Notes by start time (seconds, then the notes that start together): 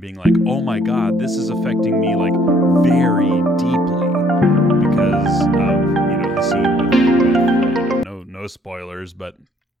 0.25 F3 A3 C4 E4 F4 A4
0.41 C5
0.54 E5
0.68 F5
0.81 A5
0.96 F4
1.09 C5
1.24 E5
1.51 A5
1.79 C5
1.92 E5
2.07 F5
2.20 A5
2.35 F4
2.47 F3 C4 D4
2.62 C5
2.76 D5
2.90 F5
3.03 A5
3.18 D4
3.31 C5
3.46 D5
3.74 A5
4.02 C5
4.15 D5
4.29 F5
4.42 D2 D3 G3 A#3 F4 G4 G5
4.57 D4
4.70 D4
4.85 A#4
4.98 D5
5.13 F5
5.26 G5
5.40 D4
5.53 A#4
5.68 D5
5.96 G5
6.24 A#4
6.37 D5
6.51 F5
6.65 G5
6.79 D4
6.92 A#3 C4 F4
7.07 A#4
7.20 C5
7.35 F5
7.48 G5
7.63 C4
7.76 A#4
7.91 C5